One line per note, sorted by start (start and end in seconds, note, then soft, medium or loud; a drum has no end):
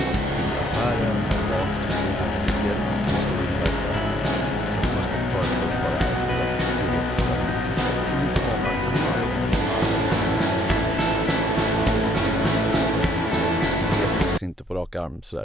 0.00 0.11 C2 medium
0.00 0.13 F#3 medium
0.00 0.13 A3 medium
0.00 0.13 F#4 medium
0.00 0.10 C#6 medium
0.00 snare medium
0.13 0.40 C#1 medium
0.13 1.60 C#2 medium
0.13 0.20 C#2 medium
0.13 0.20 G#2 medium
0.13 4.80 C#5 medium
0.13 4.79 E5 medium
0.13 4.79 G#5 medium
0.13 4.80 E6 medium
0.13 kick medium
0.13 snare soft
0.13 crash loud
0.21 0.28 C#2 soft
0.21 0.28 G#2 soft
0.28 0.36 C#2 medium
0.28 0.36 G#2 medium
0.36 0.43 C#2 soft
0.36 0.44 G#2 medium
0.41 0.68 C#1 medium
0.41 0.52 C#2 medium
0.41 0.51 G#2 medium
0.41 0.99 C#3 medium
0.51 0.60 C#2 medium
0.51 0.59 G#2 medium
0.60 0.67 C#2 medium
0.60 0.67 G#2 medium
0.68 0.97 C#1 medium
0.68 0.75 C#2 medium
0.68 0.75 G#2 medium
0.68 2.17 G#2 medium
0.73 0.83 C#2 medium
0.73 0.83 G#2 medium
0.73 snare soft
0.83 0.89 C#2 medium
0.83 0.91 G#2 medium
0.89 0.97 C#2 medium
0.89 0.99 G#2 medium
0.99 1.27 B1 medium
0.99 1.06 C#2 medium
0.99 1.07 G#2 medium
0.99 2.48 C#3 medium
1.06 1.14 C#2 medium
1.06 1.14 G#2 medium
1.14 1.21 C#2 medium
1.14 1.22 G#2 medium
1.21 1.29 C#2 medium
1.21 1.30 G#2 medium
1.29 1.57 C#1 medium
1.29 1.37 C#2 medium
1.29 1.38 G#2 medium
1.29 1.87 G#3 medium
1.29 kick medium
1.29 snare soft
1.37 1.44 C#2 medium
1.37 1.47 G#2 medium
1.44 1.52 C#2 medium
1.44 1.53 G#2 medium
1.53 1.60 C#2 medium
1.53 1.61 G#2 medium
1.59 1.86 C#1 medium
1.59 1.67 C#2 medium
1.59 1.69 G#2 medium
1.59 3.06 E4 medium
1.68 1.75 C#2 medium
1.68 1.76 G#2 medium
1.76 1.83 C#2 medium
1.76 1.84 G#2 medium
1.83 1.91 C#2 medium
1.83 1.92 G#2 medium
1.88 2.15 C#1 medium
1.88 1.99 C#2 soft
1.88 3.36 G#3 medium
1.88 snare soft
1.93 2.00 G#2 soft
1.99 2.07 C#2 medium
1.99 2.08 G#2 medium
2.07 2.15 C#2 medium
2.07 2.15 G#2 medium
2.15 2.45 C#1 medium
2.15 2.22 C#2 medium
2.15 2.23 G#2 medium
2.15 3.05 G#2 medium
2.22 2.29 C#2 medium
2.22 2.31 G#2 soft
2.30 2.37 C#2 medium
2.30 2.39 G#2 medium
2.37 2.45 C#2 soft
2.37 2.47 G#2 medium
2.47 2.74 C#1 medium
2.47 3.94 C#2 medium
2.47 2.54 C#2 medium
2.47 2.55 G#2 medium
2.47 kick loud
2.47 snare soft
2.54 2.61 C#2 soft
2.54 2.63 G#2 medium
2.62 2.69 C#2 medium
2.62 2.71 G#2 medium
2.70 2.78 C#2 medium
2.70 2.78 G#2 medium
2.77 3.04 B1 medium
2.77 2.86 C#2 medium
2.77 2.85 G#2 medium
2.77 3.34 C#3 medium
2.86 2.92 C#2 soft
2.86 2.93 G#2 medium
2.92 2.99 C#2 medium
2.92 3.01 G#2 medium
2.99 3.07 C#2 medium
2.99 3.08 G#2 medium
3.06 3.33 C#1 medium
3.06 3.15 C#2 medium
3.06 4.52 G#2 medium
3.06 3.16 G#2 medium
3.06 snare medium
3.16 3.23 C#2 medium
3.16 3.24 G#2 medium
3.23 3.31 C#2 medium
3.23 3.31 G#2 medium
3.31 3.38 C#2 medium
3.31 3.38 G#2 medium
3.31 4.83 C#3 medium
3.36 3.62 C#1 medium
3.36 3.45 C#2 medium
3.36 3.46 G#2 medium
3.45 3.53 C#2 medium
3.45 3.54 G#2 medium
3.53 3.61 C#2 medium
3.53 3.62 G#2 medium
3.61 3.67 C#2 medium
3.61 3.69 G#2 medium
3.61 4.22 G#3 medium
3.66 3.92 G#1 medium
3.66 3.75 C#2 medium
3.66 3.77 G#2 medium
3.66 kick loud
3.66 snare medium
3.76 3.83 C#2 medium
3.76 3.84 G#2 medium
3.84 3.91 C#2 medium
3.84 3.92 G#2 medium
3.92 4.21 G#1 medium
3.92 3.98 C#2 medium
3.92 3.99 G#2 medium
3.92 4.83 E4 medium
3.99 4.06 C#2 medium
3.99 4.06 G#2 medium
4.07 4.14 C#2 medium
4.07 4.13 G#2 medium
4.14 4.21 C#2 medium
4.14 4.21 G#2 medium
4.22 4.50 B1 medium
4.22 4.29 C#2 medium
4.22 4.30 G#2 medium
4.22 4.83 G#3 medium
4.22 snare medium
4.30 4.37 C#2 medium
4.30 4.37 G#2 medium
4.37 4.45 C#2 medium
4.37 4.45 G#2 medium
4.45 4.51 C#2 medium
4.45 4.53 G#2 medium
4.51 4.79 A1 medium
4.51 4.59 C#2 soft
4.51 4.60 G#2 medium
4.51 4.83 G#2 medium
4.59 4.67 C#2 medium
4.59 4.68 G#2 medium
4.67 4.75 C#2 soft
4.67 4.75 G#2 medium
4.75 4.82 C#2 medium
4.75 4.83 G#2 medium
4.82 5.09 B1 medium
4.82 6.30 B2 medium
4.82 4.91 B2 medium
4.82 4.91 F#3 medium
4.82 9.48 B4 medium
4.82 9.48 D#5 medium
4.82 9.48 F#5 medium
4.82 9.48 D#6 medium
4.82 kick medium
4.82 snare medium
4.91 4.99 B2 soft
4.91 4.99 F#3 medium
4.99 5.05 B2 medium
4.99 5.06 F#3 medium
5.05 5.13 B2 soft
5.05 5.14 F#3 medium
5.12 5.39 B1 medium
5.12 5.21 B2 medium
5.12 5.22 F#3 medium
5.12 5.70 D#4 medium
5.22 5.30 B2 soft
5.22 5.30 F#3 medium
5.30 5.36 B2 medium
5.30 5.36 F#3 medium
5.37 5.44 B2 medium
5.37 5.45 F#3 medium
5.41 5.68 B1 medium
5.41 5.52 B2 medium
5.41 6.87 B3 medium
5.41 snare medium
5.46 5.53 F#3 medium
5.53 5.61 B2 medium
5.53 5.61 F#3 medium
5.61 5.69 B2 medium
5.61 5.69 F#3 medium
5.69 5.97 A1 medium
5.69 5.76 B2 medium
5.69 5.77 F#3 medium
5.69 7.18 D#4 medium
5.76 5.84 B2 medium
5.76 5.85 F#3 medium
5.84 5.91 B2 medium
5.84 5.92 F#3 medium
5.92 5.99 B2 medium
5.92 6.00 F#3 medium
5.99 6.27 B1 medium
5.99 6.07 B2 medium
5.99 6.08 F#3 medium
5.99 6.58 F#4 medium
5.99 kick loud
5.99 snare medium
6.08 6.16 B2 medium
6.08 6.15 F#3 medium
6.16 6.23 B2 medium
6.16 6.24 F#3 medium
6.23 6.30 B2 medium
6.23 6.32 F#3 medium
6.29 6.56 B1 medium
6.29 6.39 B2 medium
6.29 6.40 F#3 medium
6.29 7.76 B4 medium
6.39 6.45 B2 medium
6.39 6.48 F#3 medium
6.46 6.53 B2 medium
6.46 6.54 F#3 medium
6.54 6.62 B2 medium
6.54 6.62 F#3 medium
6.59 6.86 B1 medium
6.59 6.70 B2 medium
6.59 6.70 F#3 medium
6.59 8.06 F#4 medium
6.59 snare medium
6.70 6.78 B2 medium
6.70 6.78 F#3 medium
6.78 6.84 B2 soft
6.78 6.86 F#3 medium
6.85 7.14 B1 medium
6.85 6.92 B2 medium
6.85 6.93 F#3 medium
6.89 7.76 B3 medium
6.93 7.00 B2 soft
6.93 7.01 F#3 soft
7.00 7.08 B2 medium
7.00 7.10 F#3 medium
7.10 7.17 B2 soft
7.10 7.18 F#3 medium
7.18 7.45 B1 medium
7.18 7.25 B2 medium
7.18 8.65 B2 medium
7.18 7.26 F#3 medium
7.18 kick loud
7.18 snare medium
7.25 7.33 B2 soft
7.25 7.34 F#3 medium
7.34 7.41 B2 medium
7.34 7.41 F#3 medium
7.41 7.49 B2 medium
7.41 7.49 F#3 medium
7.48 7.74 A1 medium
7.48 7.57 B2 medium
7.48 7.58 F#3 medium
7.48 8.06 D#4 medium
7.57 7.64 B2 medium
7.57 7.66 F#3 medium
7.65 7.72 B2 medium
7.65 7.73 F#3 medium
7.72 7.80 B2 medium
7.72 7.81 F#3 medium
7.77 8.03 B1 medium
7.77 7.88 B2 medium
7.77 9.22 B3 medium
7.77 snare medium
7.81 7.88 F#3 medium
7.88 7.95 B2 medium
7.88 7.96 F#3 medium
7.96 8.04 B2 medium
7.96 8.05 F#3 medium
8.04 8.32 B1 medium
8.04 8.12 B2 medium
8.04 8.12 F#3 medium
8.04 9.53 D#4 medium
8.12 8.19 B2 medium
8.12 8.20 F#3 medium
8.20 8.27 B2 medium
8.20 8.27 F#3 medium
8.28 8.34 B2 medium
8.28 8.34 F#3 medium
8.35 8.62 F#1 medium
8.35 8.42 B2 medium
8.35 8.43 F#3 medium
8.35 8.92 F#4 medium
8.35 kick loud
8.35 snare medium
8.43 8.50 B2 medium
8.43 8.51 F#3 medium
8.50 8.58 B2 medium
8.50 8.58 F#3 medium
8.58 8.66 B2 medium
8.58 8.67 F#3 medium
8.65 8.91 F#1 medium
8.65 8.73 B2 medium
8.65 8.74 F#3 medium
8.65 9.53 B4 medium
8.73 8.81 B2 medium
8.73 8.83 F#3 medium
8.82 8.90 B2 medium
8.82 8.90 F#3 medium
8.90 9.20 A1 medium
8.90 8.98 B2 medium
8.90 8.98 F#3 medium
8.90 9.52 F#4 medium
8.95 9.06 B2 medium
8.95 9.06 F#3 medium
8.95 snare medium
9.07 9.14 B2 medium
9.07 9.13 F#3 medium
9.13 9.20 B2 medium
9.13 9.21 F#3 medium
9.21 9.53 B1 medium
9.21 9.29 B2 medium
9.21 9.29 F#3 medium
9.21 9.52 B3 medium
9.29 9.36 B2 soft
9.29 9.37 F#3 medium
9.37 9.44 B2 medium
9.37 9.43 F#3 medium
9.44 9.52 B2 medium
9.44 9.51 F#3 medium
9.52 9.79 A1 medium
9.52 10.99 A2 medium
9.52 9.60 A2 medium
9.52 9.60 E3 medium
9.52 9.59 E4 medium
9.52 14.38 A4 medium
9.52 9.60 A4 medium
9.52 14.17 C#5 medium
9.52 14.16 E5 medium
9.52 14.38 C#6 medium
9.52 kick loud
9.52 snare medium
9.52 crash loud
9.60 9.67 A2 soft
9.60 9.68 E3 medium
9.60 9.67 E4 soft
9.60 9.68 A4 medium
9.67 9.75 A2 medium
9.67 9.76 E3 medium
9.67 9.74 E4 medium
9.67 9.76 A4 medium
9.75 9.83 A2 soft
9.75 9.82 E3 medium
9.75 9.82 E4 soft
9.75 9.82 A4 medium
9.80 10.07 A1 medium
9.80 9.91 A2 medium
9.80 9.91 E3 medium
9.80 10.39 C#4 medium
9.80 9.90 E4 medium
9.80 9.90 A4 medium
9.80 snare medium
9.90 9.98 A2 soft
9.90 9.99 E3 medium
9.90 9.98 E4 medium
9.90 9.98 A4 medium
9.99 10.06 A2 medium
9.99 10.07 E3 medium
9.99 10.06 E4 medium
9.99 10.07 A4 medium
10.06 10.37 A1 medium
10.06 10.14 A2 medium
10.06 10.14 E3 medium
10.06 10.14 E4 soft
10.06 10.14 A4 medium
10.11 10.22 E3 medium
10.11 11.56 A3 medium
10.11 10.22 E4 medium
10.11 10.22 A4 medium
10.11 snare medium
10.15 10.23 A2 medium
10.22 10.29 A2 soft
10.22 10.30 E3 medium
10.22 10.29 E4 medium
10.22 10.29 A4 medium
10.29 10.37 A2 medium
10.29 10.38 E3 medium
10.29 10.36 E4 medium
10.29 10.37 A4 medium
10.37 10.66 F#2 medium
10.37 10.45 A2 medium
10.37 10.45 E3 medium
10.37 12.14 C#4 medium
10.37 10.44 E4 medium
10.37 10.45 A4 medium
10.37 snare medium
10.45 10.52 A2 medium
10.45 10.54 E3 medium
10.45 10.53 E4 medium
10.45 10.53 A4 medium
10.53 10.61 A2 medium
10.53 10.61 E3 medium
10.53 10.61 E4 medium
10.53 10.60 A4 medium
10.61 10.68 A2 medium
10.61 10.69 E3 medium
10.61 10.68 E4 medium
10.61 10.69 A4 medium
10.68 10.96 A1 medium
10.68 10.76 A2 soft
10.68 10.77 E3 medium
10.68 10.76 E4 medium
10.68 11.26 E4 medium
10.68 10.76 A4 medium
10.68 kick loud
10.68 snare medium
10.76 10.84 A2 medium
10.76 10.85 E3 medium
10.76 10.83 E4 medium
10.76 10.83 A4 medium
10.84 10.92 A2 medium
10.84 10.93 E3 medium
10.84 10.91 E4 medium
10.84 10.91 A4 medium
10.91 10.99 A2 medium
10.91 11.01 E3 medium
10.91 10.99 E4 medium
10.91 10.99 A4 medium
10.97 11.24 A1 medium
10.97 11.07 A2 medium
10.97 11.07 E4 medium
10.97 13.31 A4 medium
10.97 11.07 A4 medium
10.97 snare medium
11.01 11.08 E3 medium
11.08 11.15 A2 medium
11.08 11.15 E3 medium
11.08 11.14 E4 medium
11.08 11.15 A4 medium
11.15 11.22 A2 soft
11.15 11.23 E3 medium
11.15 11.23 E4 medium
11.15 11.22 A4 medium
11.22 11.30 A2 medium
11.22 11.31 E3 medium
11.22 11.30 E4 medium
11.22 11.30 A4 medium
11.27 11.54 A1 medium
11.27 12.74 E4 medium
11.27 11.38 E4 medium
11.27 snare medium
11.31 11.38 A2 soft
11.31 11.39 E3 medium
11.31 11.38 A4 medium
11.39 11.46 A2 medium
11.39 11.47 E3 medium
11.39 11.46 E4 medium
11.39 11.46 A4 medium
11.46 11.54 A2 soft
11.46 11.55 E3 medium
11.46 11.54 E4 medium
11.46 11.54 A4 medium
11.54 11.83 A1 medium
11.54 11.62 A2 medium
11.54 11.63 E3 medium
11.54 12.43 A3 medium
11.54 11.61 E4 medium
11.54 11.62 A4 medium
11.54 snare medium
11.62 11.69 A2 soft
11.62 11.70 E3 medium
11.62 11.69 E4 medium
11.62 11.69 A4 medium
11.69 11.77 A2 medium
11.69 11.78 E3 medium
11.69 11.77 E4 medium
11.69 11.77 A4 medium
11.77 11.85 A2 soft
11.77 11.86 E3 medium
11.77 11.85 E4 soft
11.77 11.86 A4 soft
11.85 12.13 A1 medium
11.85 13.32 A2 medium
11.85 11.94 A2 medium
11.85 11.93 E3 medium
11.85 11.94 E4 medium
11.85 11.94 A4 medium
11.85 kick loud
11.85 snare medium
11.94 12.02 A2 medium
11.94 12.02 E3 medium
11.94 12.02 E4 soft
11.94 12.02 A4 medium
12.02 12.09 A2 medium
12.02 12.10 E3 medium
12.02 12.10 E4 medium
12.02 12.09 A4 medium
12.09 12.17 A2 medium
12.09 12.18 E3 medium
12.09 12.18 E4 medium
12.09 12.17 A4 medium
12.14 12.42 F#1 medium
12.14 12.25 E3 medium
12.14 12.73 C#4 medium
12.14 12.25 E4 medium
12.14 snare medium
12.19 12.26 A2 medium
12.19 12.25 A4 medium
12.25 12.32 A2 medium
12.25 12.33 E3 medium
12.25 12.33 E4 medium
12.25 12.33 A4 medium
12.33 12.40 A2 medium
12.33 12.41 E3 medium
12.33 12.40 E4 medium
12.33 12.40 A4 medium
12.40 12.71 A1 medium
12.40 12.48 A2 medium
12.40 12.49 E3 medium
12.40 13.90 A3 medium
12.40 12.47 E4 medium
12.40 12.48 A4 medium
12.45 12.56 E4 medium
12.45 12.57 A4 medium
12.45 snare medium
12.49 12.56 A2 medium
12.49 12.57 E3 medium
12.57 12.65 A2 medium
12.57 12.65 E3 medium
12.57 12.64 E4 medium
12.57 12.64 A4 medium
12.65 12.72 A2 medium
12.65 12.72 E3 medium
12.65 12.72 E4 medium
12.65 12.72 A4 medium
12.72 13.00 A1 medium
12.72 12.80 A2 medium
12.72 12.80 E3 medium
12.72 14.38 C#4 medium
12.72 12.79 E4 medium
12.72 12.80 A4 medium
12.72 snare medium
12.80 12.88 A2 medium
12.80 12.88 E3 medium
12.80 12.88 E4 medium
12.80 12.88 A4 medium
12.88 12.94 A2 medium
12.88 12.95 E3 medium
12.88 12.95 E4 medium
12.88 12.96 A4 medium
12.95 13.01 A2 medium
12.95 13.03 E3 medium
12.95 13.03 E4 medium
12.95 13.03 A4 medium
13.02 13.30 E2 medium
13.02 13.10 A2 medium
13.02 13.11 E3 medium
13.02 13.60 E4 medium
13.02 13.11 E4 medium
13.02 13.11 A4 medium
13.02 kick loud
13.02 snare medium
13.11 13.19 A2 medium
13.11 13.19 E3 medium
13.11 13.18 E4 medium
13.11 13.19 A4 medium
13.19 13.26 A2 medium
13.19 13.27 E3 medium
13.19 13.26 E4 medium
13.19 13.27 A4 medium
13.26 13.33 A2 medium
13.26 13.35 E3 medium
13.26 13.34 E4 medium
13.26 13.34 A4 medium
13.31 13.59 E2 medium
13.31 13.42 A2 medium
13.31 13.42 E4 medium
13.31 14.38 A4 medium
13.31 13.42 A4 medium
13.31 snare medium
13.35 13.41 E3 medium
13.42 13.50 A2 medium
13.42 13.49 E3 medium
13.42 13.50 E4 medium
13.42 13.50 A4 medium
13.50 13.57 A2 medium
13.50 13.58 E3 medium
13.50 13.57 E4 medium
13.50 13.57 A4 medium
13.57 13.65 A2 medium
13.57 13.66 E3 medium
13.57 13.65 E4 medium
13.57 14.20 E4 medium
13.57 13.65 A4 medium
13.62 13.88 F#1 medium
13.62 13.73 A2 medium
13.62 13.73 E3 medium
13.62 13.74 E4 medium
13.62 13.72 A4 medium
13.62 snare medium
13.72 13.81 A2 medium
13.72 13.81 E3 medium
13.72 13.81 E4 medium
13.72 13.80 A4 medium
13.81 13.89 A2 medium
13.81 13.89 E3 medium
13.81 13.88 E4 medium
13.81 13.88 A4 medium
13.88 14.18 A1 medium
13.88 13.96 A2 medium
13.88 13.97 E3 medium
13.88 14.38 A3 medium
13.88 13.96 E4 medium
13.88 13.97 A4 medium
13.88 snare medium
13.97 14.04 A2 medium
13.97 14.05 E3 medium
13.97 14.04 E4 medium
13.97 14.04 A4 medium
14.04 14.12 A2 medium
14.04 14.12 E3 medium
14.04 14.11 E4 medium
14.04 14.12 A4 medium
14.11 14.20 A2 medium
14.11 14.21 E3 medium
14.11 14.19 E4 soft
14.11 14.20 A4 medium
14.19 14.38 F#1 medium
14.19 14.38 F#2 medium
14.19 14.28 F#2 medium
14.19 14.28 C#3 medium
14.19 14.27 C#4 medium
14.19 14.28 F#4 medium
14.19 14.38 F#5 medium
14.19 14.38 G#5 medium
14.19 kick loud
14.19 snare loud
14.28 14.35 F#2 medium
14.28 14.36 C#3 medium
14.28 14.35 C#4 medium
14.28 14.36 F#4 medium